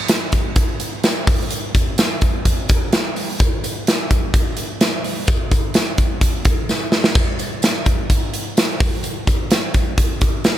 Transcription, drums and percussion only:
0.08 snare, closed hi-hat, tambourine
0.32 kick, closed hi-hat, tambourine
0.56 kick, closed hi-hat
0.80 closed hi-hat, tambourine
1.04 snare, closed hi-hat, tambourine
1.27 kick, open hi-hat, tambourine
1.50 closed hi-hat, tambourine
1.75 kick, closed hi-hat, tambourine
1.98 snare, closed hi-hat, tambourine
2.21 kick, closed hi-hat, tambourine
2.45 kick, closed hi-hat, tambourine
2.68 kick, closed hi-hat, tambourine
2.93 snare, closed hi-hat, tambourine
3.16 open hi-hat, tambourine
3.39 kick, closed hi-hat, tambourine
3.64 closed hi-hat, tambourine
3.87 snare, closed hi-hat, tambourine
4.11 kick, closed hi-hat, tambourine
4.34 kick, closed hi-hat
4.57 closed hi-hat, tambourine
4.81 snare, closed hi-hat, tambourine
5.04 open hi-hat, tambourine
5.27 kick, closed hi-hat, tambourine
5.51 kick, closed hi-hat, tambourine
5.74 snare, closed hi-hat, tambourine
5.98 kick, closed hi-hat, tambourine
6.21 kick, closed hi-hat
6.45 kick, closed hi-hat, tambourine
6.69 snare, tambourine
6.92 snare, tambourine
7.04 snare
7.15 kick, tambourine, splash
7.39 closed hi-hat, tambourine
7.62 snare, closed hi-hat, tambourine
7.86 kick, closed hi-hat, tambourine
8.10 kick, closed hi-hat, tambourine
8.34 closed hi-hat
8.57 snare, closed hi-hat, tambourine
8.80 kick, open hi-hat, tambourine
9.03 closed hi-hat, tambourine
9.27 kick, closed hi-hat, tambourine
9.51 snare, closed hi-hat, tambourine
9.74 kick, closed hi-hat, tambourine
9.98 kick, closed hi-hat
10.21 kick, closed hi-hat
10.44 snare, closed hi-hat, tambourine

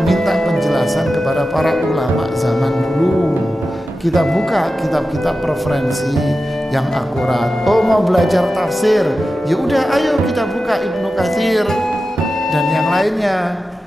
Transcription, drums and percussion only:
0.07 frame drum
1.07 frame drum
1.32 frame drum
1.57 frame drum
1.83 frame drum
2.09 frame drum
3.11 frame drum
3.37 frame drum
3.62 frame drum
3.88 frame drum
4.13 frame drum
5.15 frame drum
5.65 frame drum
5.90 frame drum
6.16 frame drum
7.16 frame drum
7.67 frame drum
7.92 frame drum
8.18 frame drum
9.18 frame drum
9.68 frame drum
9.93 frame drum
10.18 frame drum
11.19 frame drum
11.68 frame drum
11.93 frame drum
12.18 frame drum

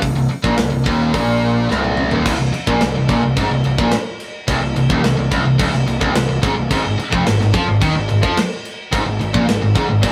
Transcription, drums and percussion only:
0.02 kick, open hi-hat
0.44 kick
0.58 snare, open hi-hat
0.86 kick
1.14 kick, open hi-hat
1.71 snare
1.84 high tom
1.97 mid tom
2.11 floor tom
2.26 kick, crash
2.54 crash
2.67 kick
2.81 snare, crash
3.09 kick, crash
3.37 kick, crash
3.64 crash
3.78 kick
3.92 snare, crash
4.20 crash
4.48 kick, crash
4.76 crash
4.90 kick
5.04 snare, crash
5.31 kick, crash
5.59 kick, crash
5.74 snare
5.87 crash
6.01 kick
6.15 snare, crash
6.43 kick, crash
6.71 kick, crash
6.99 crash
7.12 kick
7.27 snare, crash
7.41 snare
7.54 kick, crash
7.82 kick, crash
8.09 crash
8.23 kick
8.37 snare, crash
8.65 crash
8.93 kick, crash
9.21 crash
9.34 kick
9.49 snare, crash
9.75 kick, crash
10.03 kick, crash

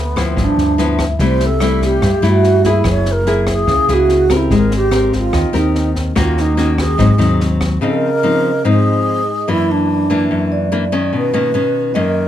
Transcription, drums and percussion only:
0.17 kick, cross-stick, snare
0.37 kick, snare
0.58 snare
0.78 snare
0.99 kick, cross-stick, snare
1.19 kick, snare
1.40 snare
1.60 cross-stick, snare
1.82 kick, snare
2.02 kick, cross-stick, snare
2.23 snare
2.44 snare
2.64 kick, snare
2.84 kick, cross-stick, snare
3.05 snare
3.26 snare
3.47 kick, cross-stick, snare
3.68 kick, snare
3.88 snare
4.09 snare
4.30 kick, cross-stick, snare
4.50 kick, snare
4.71 snare
4.92 cross-stick, snare
5.13 kick, snare
5.33 kick, cross-stick, snare
5.54 snare
5.75 snare
5.96 kick, snare
6.16 kick, cross-stick, snare
6.37 snare
6.58 snare
6.78 kick, cross-stick, snare
6.99 kick, snare
7.20 snare
7.40 snare
7.61 kick, cross-stick, snare

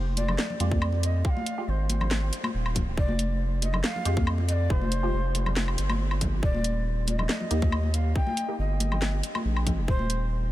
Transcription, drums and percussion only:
0.17 closed hi-hat, muted conga, high conga
0.28 low conga, low woodblock
0.38 snare
0.50 muted conga, low conga
0.60 closed hi-hat
0.71 kick, high conga
0.82 low woodblock
0.92 muted conga
1.03 closed hi-hat
1.25 kick
1.37 high conga
1.46 closed hi-hat
1.89 closed hi-hat, muted conga, high conga
2.01 muted conga, low conga, low woodblock
2.11 snare
2.33 closed hi-hat
2.43 muted conga, high conga, low woodblock
2.66 low woodblock
2.75 kick, closed hi-hat, muted conga, low conga
2.97 kick
3.09 high conga
3.19 closed hi-hat
3.62 closed hi-hat, muted conga, high conga
3.73 low conga, low woodblock
3.84 snare
3.96 muted conga, low conga
4.05 closed hi-hat
4.17 kick, high conga
4.27 low woodblock
4.38 muted conga
4.49 closed hi-hat
4.70 kick
4.81 high conga
4.92 closed hi-hat
5.35 closed hi-hat, muted conga, high conga
5.46 muted conga, low conga, low woodblock
5.56 snare
5.68 low woodblock
5.78 closed hi-hat
5.89 muted conga, high conga, low woodblock
6.11 low woodblock
6.21 kick, closed hi-hat, muted conga, low conga
6.43 kick
6.54 high conga
6.64 closed hi-hat
7.07 closed hi-hat, muted conga, high conga
7.18 low conga, low woodblock
7.29 snare
7.40 muted conga, low conga
7.51 closed hi-hat
7.62 kick, high conga
7.72 low woodblock
7.83 muted conga
7.94 closed hi-hat
8.16 kick
8.27 high conga
8.37 closed hi-hat
8.80 closed hi-hat, muted conga, high conga
8.92 muted conga, low conga, low woodblock
9.02 snare
9.23 closed hi-hat
9.35 muted conga, high conga, low woodblock
9.57 low woodblock
9.67 kick, closed hi-hat, muted conga, low conga
9.88 kick
9.99 high conga
10.10 closed hi-hat

